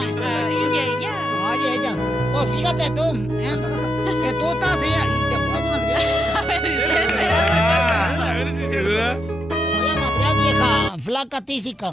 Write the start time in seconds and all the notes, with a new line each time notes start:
Already playing: G#2 D#3 G#3 B3 D#4 G#4
0.17 D#4 B4
0.40 G#4
0.63 D#4
0.85 B3
1.08 D#4 C#5
1.31 G#4
1.54 D#4
1.76 G#3
1.97 B1 B4
2.19 B2
2.41 G#3
2.62 D#4
2.85 G#3
3.07 G#4
3.29 D#4 G#4
3.52 G#3
3.75 D#4 B4
3.98 G#4
4.20 D#4
4.42 G#3
4.65 C#2 C#5
4.87 G#2
5.09 G#3
5.31 C#4
5.53 E4 E5
5.76 G#4
5.98 C#5
6.20 G#4
6.42 C#5 F#5
6.63 G#4
6.85 E4
7.07 G#3
7.29 E2 E5
7.51 E3
7.73 G#3
7.95 C#4
8.17 E4
8.39 G#4
8.61 C#5
8.84 G#4
9.06 C#5
9.29 G#4
9.50 E4 D#5
9.73 G#3
9.94 C#2 C#5
10.16 G#2
10.38 G#3
10.60 A#3
10.81 F4